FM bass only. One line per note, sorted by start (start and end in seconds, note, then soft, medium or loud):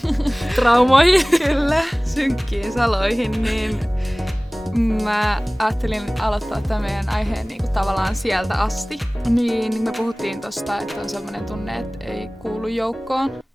0.04 0.36 F#1 loud
0.41 0.83 F#1 medium
0.88 0.96 F#2 medium
1.69 1.79 B1 medium
2.06 2.14 D#2 medium
2.30 2.59 B1 medium
2.77 2.84 C#2 medium
3.24 3.59 C#2 loud
3.58 3.68 B1 medium
3.72 3.79 G#1 loud
3.81 4.14 F#1 loud
4.19 4.61 F#1 medium
4.66 4.74 F#2 medium
5.47 5.57 B1 medium
5.84 5.92 D#2 medium
6.08 6.37 B1 medium
6.55 6.62 C#2 medium
6.89 7.44 C#2 loud
7.59 7.92 F#1 medium
7.97 8.39 F#1 medium
8.44 8.52 F#2 medium
9.25 9.35 B1 medium